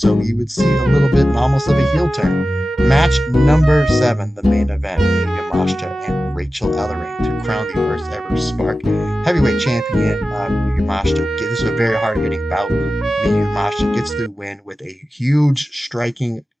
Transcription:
<<
  \new Staff \with { instrumentName = "Trumpet" } { \time 2/4 \key fis \major \tempo 4 = 109 r4 bis'8 ais'8 | gis'4 cis''8 gis'8 | ais'4 ais'4 | b'8 dis''4 r8 |
r4 ais'8 gis'8 | fis'32 gis'32 fis'4~ fis'16 r8 | \key ees \dorian ges'4. bes'8 | aes'8 ges'4 r8 |
aes'4 bes'8 c''8 | bes'8 aes'4 r8 | bes'4. des''16. c''32 | bes'4. des''8 |
aes'4. bes'8 | }
  \new Staff \with { instrumentName = "Nylon-string guitar" } { \time 2/4 \key fis \major <gis, dis fis gis bis gis'>8 r8 <fis gis bis gis'>8 <fis gis bis gis'>8 | <cis eis gis cis' eis'>8 r8 <eis gis cis' eis'>8 r8 | <fis, cis fis ais cis' fis'>8 r8 <fis ais cis' fis'>8 r8 | <b, dis b dis' fis'>8 r8 <dis b dis' fis'>8 r8 |
<cis gis b eis' gis'>8 r8 <gis b eis' gis'>8 r8 | <fis, cis fis ais cis' fis'>8 r8 <fis ais cis' fis'>8 r8 | \key ees \dorian <ees bes ees' ges'>8 r8 <ees bes ees' ges'>8 r8 | <ees bes ees' ges'>8 r8 <ees bes ees' ges'>8 <ees bes ees' ges'>8 |
<aes, ees aes c' ees' aes'>8 r8 <aes c' ees' aes'>8 r8 | <aes, ees aes c' ees' aes'>8 r8 <aes c' ees' aes'>8 <aes c' ees' aes'>8 | <ees bes des' g'>8 r8 <ees bes des' g'>8 r8 | <ees bes des' g'>8 r8 <ees bes des' g'>8 r8 |
<aes, ees aes c' ees' aes'>8 r8 <aes c' ees' aes'>8 r8 | }
  \new Staff \with { instrumentName = "Upright bass" } { \clef bass \time 2/4 \key fis \major gis,,4 bis,,4 | cis,4 cis,4 | fis,4 bis,,4 | b,,4 gis,4 |
cis,4 eis,4 | fis,4 cis,4 | \key ees \dorian ees,4 bes,,4 | ees,4 bes,,4 |
aes,,4 ees,4 | aes,,8 bes,,8 c,8 ees,8 | ees,4 bes,,4 | ees,4 bes,,4 |
aes,,4 ees,4 | }
>>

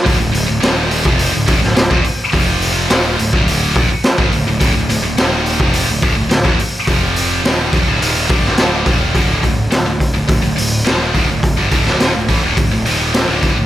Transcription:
<<
  \new Staff \with { instrumentName = "Distorted electric guitar" } { \clef bass \time 4/4 \key d \minor \tempo 4 = 106 <d, a,>16 <d, a,>16 <d, a,>16 <d, a,>16 <ees, bes, ees>8. <f, c f>8 <d, a,>16 <d, a,>16 <d, a,>16 <d, a,>16 <ees, bes,>16 r8 | <f, c f>4 <ees, bes, ees>8 <d, a,>16 <d, a, d>8. <ees, bes,>16 r8 <gis, ees>16 <d, a,>16 <d, a,>16 | <d, a,>16 <d, a,>16 <d, a,>16 <d, a,>16 <ees, bes, ees>8. <f, c f>8 <d, a,>16 <d, a,>16 <d, a,>16 <d, a,>16 <ees, bes,>16 r8 | <f, c f>4 <ees, bes, ees>8 <ees, bes,>16 <d, a,>16 <ees, bes, ees>8 <g, d g>8 <d, a, d>8 <ees, bes, ees>8 |
<d, a, d>8 <d, a,>8 <d, a,>16 <d, a,>8 <d, a,>16 <d, a,>16 <d, a,>16 <d, a,>8 <ees, bes, ees>8 <d, a,>16 <d, a,>16~ | <d, a,>16 <g, d>16 <d, a, d>8 <ees, bes,>16 <d, a,>16 <a, e>16 <d, a,>16 <d, a,>16 <d, a,>16 <ees, bes, ees>8. <d, a, d>8 <d, a,>16 | }
  \new Staff \with { instrumentName = "Picked electric bass" } { \clef bass \time 4/4 \key d \minor d,,16 d,,16 d,,16 d,,16 ees,,8. f,,8 d,,16 d,,16 d,,16 d,,16 ees,,16 r8 | f,,4 ees,,8 d,,16 d,,8. ees,,16 r8 gis,,16 d,,16 d,,16 | d,,16 d,,16 d,,16 d,,16 ees,,8. f,,8 d,,16 d,,16 d,,16 d,,16 ees,,16 r8 | f,,4 ees,,8 ees,,16 d,,16 ees,,8 g,,8 d,,8 ees,,8 |
d,,8 d,,8 d,,16 d,,8 d,,16 d,,16 d,,16 d,,8 ees,,8 d,,16 d,,16~ | d,,16 g,,16 d,,8 ees,,16 d,,16 a,,16 d,,16 d,,16 d,,16 ees,,8. d,,8 d,,16 | }
  \new DrumStaff \with { instrumentName = "Drums" } \drummode { \time 4/4 <hho bd>8 hho8 <hho sn>8 hho16 bd16 hho8 <hho bd>16 sn16 <hho sn>16 bd16 hho8 | <hho bd>8 hho8 <hho sn>8 hho16 bd16 hho8 <hho bd>8 <hho sn>16 bd16 hho8 | <hho bd>8 hho8 <hho sn>8 hho16 bd16 hho8 <hho bd>8 <hho sn>16 bd16 hho8 | <hho bd>8 hho8 <hho sn>8 <hho bd>8 hho8 <hho bd>16 sn16 <hho sn>8 <hho bd>8 |
<hho bd>8 <hho bd>8 <hho sn>8 <hho bd>8 <hho bd>8 hho8 <hho sn>8 <hho bd>8 | <hho bd>8 <hho bd>16 sn16 <hho sn>8 <hho bd>8 <hho bd>8 hho8 <hho sn>8 <hho bd>8 | }
>>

